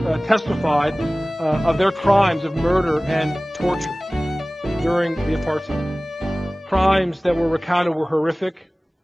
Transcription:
Already playing: grand piano A#1 A#2 C3 F3 A#3 D4, upright bass A#1, string section A#3 C4 D4, violin A#4
0.46 grand piano F1 F2 C3 F3 A#3 D4, upright bass F1, string section A#3 C4 D4, violin D5
0.79 grand piano F#1, upright bass F#1
0.86 grand piano G1, upright bass G1
0.92 grand piano G#1, upright bass G#1
0.98 grand piano A1 A2 C#3 E3 A3 E4, upright bass A1, string section A3 C#4 E4, violin E5
1.51 grand piano E1 E2 C#3 E3 A3 E4, upright bass E1, string section A3 C#4 E4, violin E5
1.78 violin C#5
2.03 upright bass A1, grand piano A1 A2 C#3 E3 A3 E4, string section A3 C#4 E4
2.56 upright bass E1, grand piano E1 E2 C#3 E3 A3 E4, string section A3 C#4 E4, violin E5
2.70 violin F#5
2.89 upright bass B1, grand piano B1
2.94 grand piano C2, upright bass C2, violin E5
3.01 grand piano C#2, upright bass C#2
3.07 grand piano D2 D3 F#3 A3 F#4, upright bass D2, string section A3 D4 F#4, violin F#5
3.35 violin D5
3.60 upright bass A1, grand piano A1 A2 D3 F#3 A3 F#4, string section A3 D4 F#4, violin F#5
3.74 violin A5
4.00 violin E5
4.11 grand piano D2 D3 F#3 A3 F#4, upright bass D2, string section A3 D4 F#4, violin F#5
4.39 violin D5
4.63 grand piano A1 A2 D3 F#3 A3 F#4, upright bass A1, string section A3 D4 F#4, violin E5
4.79 violin F#5
5.04 violin C5
5.16 upright bass G1, grand piano G1 G2 D3 G3 B3 G4, string section B3 D4 G4, violin D5
5.68 upright bass D2, grand piano D2 D3 G3 B3 G4, string section B3 D4 G4, violin D5
6.21 upright bass G1, grand piano G1 G2 D3 G3 B3 G4, string section B3 D4 G4
6.74 grand piano D2 D3 A3 C4 F#4, upright bass D2, string section C4 D4 F#4
7.27 upright bass G1, grand piano G2 B3 D4 G4, string section B3 D4 G4, violin D5

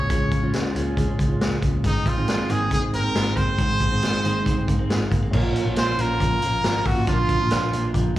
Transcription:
Already playing: clean electric guitar G#3 C#4, trumpet C#5
0.09 picked electric bass C#2, steel-string acoustic guitar C#3 G#3 C#4 F4, clean electric guitar C#3, kick, closed hi-hat
0.31 picked electric bass C#2, clean electric guitar C#4, kick, closed hi-hat
0.43 steel-string acoustic guitar C#3 G#3 C#4 F4
0.53 clean electric guitar G#3, snare, closed hi-hat
0.75 picked electric bass C#2, steel-string acoustic guitar C#3 G#3 C#4 F4, clean electric guitar C#4, closed hi-hat
0.97 clean electric guitar G#3, kick, closed hi-hat
1.07 steel-string acoustic guitar G#3 C#4 F4
1.18 picked electric bass C#2, clean electric guitar C#4, kick, closed hi-hat
1.28 steel-string acoustic guitar G#3 C#4 F4
1.41 picked electric bass C#2, clean electric guitar G#3, snare, closed hi-hat
1.62 picked electric bass C#2, clean electric guitar C#4, kick, closed hi-hat
1.84 picked electric bass G#1, clean electric guitar G#2, steel-string acoustic guitar D#3 G#3 C4 D#4, trumpet D#4, kick, closed hi-hat
2.06 picked electric bass G#1, clean electric guitar C4, trumpet F4, kick, closed hi-hat
2.16 steel-string acoustic guitar G#2 D#3 G#3 C4 D#4
2.28 clean electric guitar G#3, snare, closed hi-hat
2.48 picked electric bass G#1, steel-string acoustic guitar G#2 D#3 G#3 C4 D#4, clean electric guitar C4, trumpet G#4, closed hi-hat
2.71 clean electric guitar G#3, trumpet G#4, kick, closed hi-hat
2.81 steel-string acoustic guitar G#3 C4 D#4
2.93 picked electric bass G#1, clean electric guitar C4, trumpet A#4, closed hi-hat
3.02 steel-string acoustic guitar G#3 C4 D#4
3.15 picked electric bass G#1, clean electric guitar G#3, snare, closed hi-hat
3.36 picked electric bass G#1, clean electric guitar C4, trumpet C5, kick, closed hi-hat
3.58 picked electric bass G#1, clean electric guitar G#2, steel-string acoustic guitar D#3 G#3 C4 D#4, kick, closed hi-hat
3.80 picked electric bass G#1, clean electric guitar C4, kick, closed hi-hat
3.91 steel-string acoustic guitar G#2 D#3 G#3 C4 D#4
4.02 clean electric guitar G#3, snare, closed hi-hat
4.23 picked electric bass G#1, steel-string acoustic guitar G#2 D#3 G#3 C4 D#4, clean electric guitar C4, closed hi-hat
4.46 clean electric guitar G#3, kick, closed hi-hat
4.58 steel-string acoustic guitar G#3 C4 D#4
4.68 picked electric bass G#1, clean electric guitar A#3, kick, closed hi-hat
4.79 steel-string acoustic guitar G#3 C4 D#4, clean electric guitar C4
4.89 picked electric bass G#1, clean electric guitar G#3, snare, closed hi-hat
5.12 picked electric bass G#1, clean electric guitar A#3, kick, closed hi-hat
5.23 clean electric guitar C4
5.31 picked electric bass A#1, clean electric guitar A#2 F4, steel-string acoustic guitar A#2 F3 A#3 C#4 F4, upright piano C#4 F4 A#4, kick, crash
5.55 clean electric guitar C#4, closed hi-hat
5.66 picked electric bass A#1, steel-string acoustic guitar A#3 C#4 F4
5.76 picked electric bass A#1, clean electric guitar F4, trumpet C5, snare, closed hi-hat
5.97 picked electric bass A#1, steel-string acoustic guitar F3 A#3 C#4 F4, clean electric guitar C#4, trumpet A#4, closed hi-hat
6.20 picked electric bass A#1, clean electric guitar F3, kick, closed hi-hat
6.42 picked electric bass A#1, steel-string acoustic guitar F3 A#3 C#4 F4, clean electric guitar F4, closed hi-hat
6.63 picked electric bass G#1, steel-string acoustic guitar F3 A#3 C#4 F4, clean electric guitar C#4, snare, closed hi-hat
6.85 picked electric bass G#1, clean electric guitar A#3, trumpet F#4, kick, open hi-hat
6.96 steel-string acoustic guitar A#3 C#4 F4
7.06 picked electric bass A#1, steel-string acoustic guitar A#2 F3 A#3 D4 F4, clean electric guitar A#2 F4, upright piano D4 F4, trumpet F4, kick, closed hi-hat
7.11 upright piano A#4
7.29 clean electric guitar D4, kick, closed hi-hat
7.39 picked electric bass A#1, steel-string acoustic guitar A#3 D4 F4
7.51 picked electric bass A#1, clean electric guitar F4, snare, closed hi-hat
7.71 picked electric bass A#1, steel-string acoustic guitar F3 A#3 D4 F4, clean electric guitar D4, closed hi-hat
7.94 picked electric bass A#1, clean electric guitar F3, kick, closed hi-hat
8.15 steel-string acoustic guitar F3

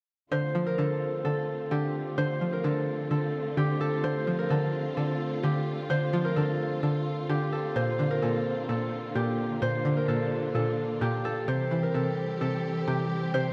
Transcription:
0.32 synth pluck D3, string section D3 A3 C4 F4, harp C5
0.55 synth pluck F3
0.66 harp A#4
0.78 synth pluck D3, harp A4
1.25 synth pluck D3, harp A4
1.71 synth pluck D3, harp G4
2.18 synth pluck D3, harp C5
2.41 synth pluck F3
2.53 harp A#4
2.64 synth pluck D3, harp A4
3.11 synth pluck D3, harp A4
3.57 synth pluck D3, harp G4
3.81 harp A4
4.04 synth pluck D3, harp C5
4.27 synth pluck F3
4.39 harp A#4
4.50 synth pluck D3, harp A4
4.97 synth pluck D3, harp A4
5.43 synth pluck D3, harp G4
5.90 synth pluck D3, harp C5
6.13 synth pluck F3
6.25 harp A#4
6.36 synth pluck D3, harp A4
6.83 synth pluck D3, harp A4
7.29 synth pluck D3, harp G4
7.53 harp A4
7.76 synth pluck A#2, string section D3 A#3 C4, harp C5
7.99 synth pluck D3
8.11 harp A#4
8.22 synth pluck A#2, harp A4
8.69 synth pluck A#2, harp A4
9.15 synth pluck A#2, harp G4
9.62 synth pluck A#2, string section D4, harp C5
9.85 synth pluck D3
9.97 harp A#4
10.08 synth pluck A#2, harp A4
10.55 synth pluck A#2, harp A4
11.01 synth pluck A#2, harp G4
11.25 harp A4
11.48 synth pluck C3, string section E3 G3 C4 G4, harp C5
11.71 synth pluck E3
11.83 harp A#4
11.94 synth pluck C3, harp A4
12.41 synth pluck C3, harp A4
12.87 synth pluck C3, harp G4
13.34 synth pluck C3, harp C5

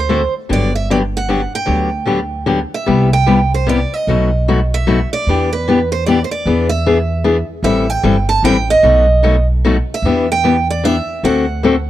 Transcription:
Already playing: upright bass D2
0.00 steel-string acoustic guitar C5
0.09 steel-string acoustic guitar D3 A3 C4 F#4 A4
0.49 upright bass G1, steel-string acoustic guitar D3 F#3 B3 D4 G4 D5
0.75 steel-string acoustic guitar E5
0.90 steel-string acoustic guitar D3 F#3 B3 D4 G4 D5
1.17 steel-string acoustic guitar F#5
1.28 steel-string acoustic guitar D3 F#3 B3 D4 G4
1.55 steel-string acoustic guitar G5
1.66 upright bass D2, steel-string acoustic guitar D3 F#3 B3 D4 G4
2.05 steel-string acoustic guitar D3 F#3 B3 D4 G4
2.46 steel-string acoustic guitar D3 F#3 B3 D4 G4
2.74 steel-string acoustic guitar E5
2.86 upright bass C2, steel-string acoustic guitar C3 G3 B3 E4 G4
3.13 steel-string acoustic guitar G5
3.26 steel-string acoustic guitar C3 G3 B3 E4 G4
3.54 steel-string acoustic guitar C5
3.67 steel-string acoustic guitar C3 G3 B3 E4 G4 D5
3.94 steel-string acoustic guitar D#5
4.07 upright bass B1, steel-string acoustic guitar B2 F#3 A3 D#4 F#4
4.48 steel-string acoustic guitar B2 F#3 A3 D#4 F#4
4.74 steel-string acoustic guitar E5
4.87 steel-string acoustic guitar B2 F#3 A3 D#4 F#4
5.13 steel-string acoustic guitar D5
5.27 upright bass E2, steel-string acoustic guitar E3 B3 D4 G4
5.53 steel-string acoustic guitar B4
5.68 steel-string acoustic guitar E3 B3 D4 G4
5.92 steel-string acoustic guitar C5
6.06 steel-string acoustic guitar E3 B3 D4 G4 D5
6.24 steel-string acoustic guitar C5
6.31 steel-string acoustic guitar D5
6.46 upright bass E2, steel-string acoustic guitar E3 B3 D4 G#4
6.69 steel-string acoustic guitar E5
6.86 steel-string acoustic guitar E3 B3 D4 G#4
7.24 steel-string acoustic guitar E3 B3 D4 G#4
7.63 upright bass A1, steel-string acoustic guitar E3 G3 C4 E4 A4 E5
7.90 steel-string acoustic guitar G5
8.03 upright bass G1, steel-string acoustic guitar E3 G3 C4 E4 A4
8.29 steel-string acoustic guitar A5
8.43 upright bass A1, steel-string acoustic guitar E3 G3 C4 E4 A4 G5
8.70 steel-string acoustic guitar D#5
8.83 upright bass B1, steel-string acoustic guitar B2 F#3 A3 D#4 F#4
9.23 steel-string acoustic guitar B2 F#3 A3 D#4 F#4
9.65 steel-string acoustic guitar B2 F#3 A3 D#4 F#4
9.94 steel-string acoustic guitar E5
10.02 upright bass E2, steel-string acoustic guitar E3 B3 D4 G4
10.32 steel-string acoustic guitar G5
10.44 steel-string acoustic guitar E3 B3 D4 G4
10.70 steel-string acoustic guitar D5
10.84 steel-string acoustic guitar E3 B3 D4 G4 E5
11.23 upright bass D2, steel-string acoustic guitar D3 A3 C4 F#4 A4 F#5
11.63 steel-string acoustic guitar D3 A3 C4 F#4 A4

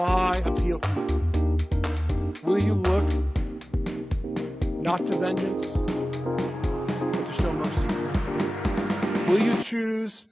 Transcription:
0.08 analog synth bass G1, tine electric piano A#3 D4 F4 G4, kick, closed hi-hat
0.33 analog synth bass A#1, closed hi-hat
0.46 tine electric piano A#3 D4 F4 G4
0.58 analog synth bass G1, kick, closed hi-hat
0.84 analog synth bass G2, clap, closed hi-hat
0.96 tine electric piano A#3 D4 F4 G4
1.09 analog synth bass D2, closed hi-hat
1.21 analog synth bass E2
1.34 analog synth bass D#2, tine electric piano A#3 D4 D#4 G4, closed hi-hat
1.59 closed hi-hat
1.72 analog synth bass F2, tine electric piano A#3 D4 D#4 A#4, kick, closed hi-hat
1.84 analog synth bass D#2, clap, closed hi-hat
1.97 closed hi-hat
2.09 analog synth bass F2, tine electric piano A#3 D4 D#4 G4, kick, closed hi-hat
2.35 closed hi-hat
2.47 tine electric piano A#3 D4 D#4 G4
2.60 analog synth bass G2, closed hi-hat
2.85 analog synth bass D#2, clap, closed hi-hat
2.98 tine electric piano A#3 D4 D#4 G4
3.10 analog synth bass C#2, closed hi-hat
3.35 ambient pad C2 C3 D#4 A#4, tine electric piano A#3 C4 D#4 G4, kick, snare, closed hi-hat, riser
3.61 closed hi-hat
3.73 tine electric piano A#3 C4 D#4 G4, kick
3.86 snare, closed hi-hat
4.11 kick, closed hi-hat
4.24 tine electric piano A#3 C4 D#4 G4
4.36 snare, closed hi-hat
4.61 tine electric piano A#3 C4 D#4 G4, kick, closed hi-hat
4.87 snare, closed hi-hat
4.99 tine electric piano A#3 C4 D#4 G4
5.12 ambient pad F2 G#4, tine electric piano C4 D#4 F4 G#4, closed hi-hat
5.37 snare, closed hi-hat
5.63 closed hi-hat
5.75 tine electric piano C4 D#4 F4 G#4, kick
5.88 snare, closed hi-hat
6.13 closed hi-hat
6.25 tine electric piano C4 D#4 F4 A#4
6.38 snare, closed hi-hat
6.63 tine electric piano C4 D#4 F4 G#4, kick, closed hi-hat
6.89 snare, closed hi-hat
7.01 tine electric piano C4 D#4 F4 G#4
7.14 snare, closed hi-hat
7.39 ambient pad G2 D3 F4 A#4, tine electric piano A#3 D4 F4 G4, kick, snare, closed hi-hat, shaker
7.52 shaker
7.64 snare, closed hi-hat, shaker
7.77 tine electric piano A#3 D4 F4 A#4, kick, shaker
7.89 snare, closed hi-hat, shaker
8.02 shaker
8.14 kick, snare, closed hi-hat
8.27 tine electric piano A#3 D4 F4 G4, shaker
8.40 snare, closed hi-hat, shaker
8.52 shaker
8.65 tine electric piano A#3 D4 F4 G4, kick, snare, closed hi-hat, shaker
8.78 snare, shaker
8.90 snare, closed hi-hat, shaker
9.03 tine electric piano A#3 D4 F4 G4, snare, shaker
9.15 snare, closed hi-hat, shaker
9.28 snare, shaker
9.40 ambient pad D#2 D#3 G4 D5, tine electric piano A#3 D4 D#4 G4, snare, closed hi-hat, shaker
9.53 snare, shaker

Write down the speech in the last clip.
I appeal to you. Will you look not to vengeance, but to show mercy? Will you choose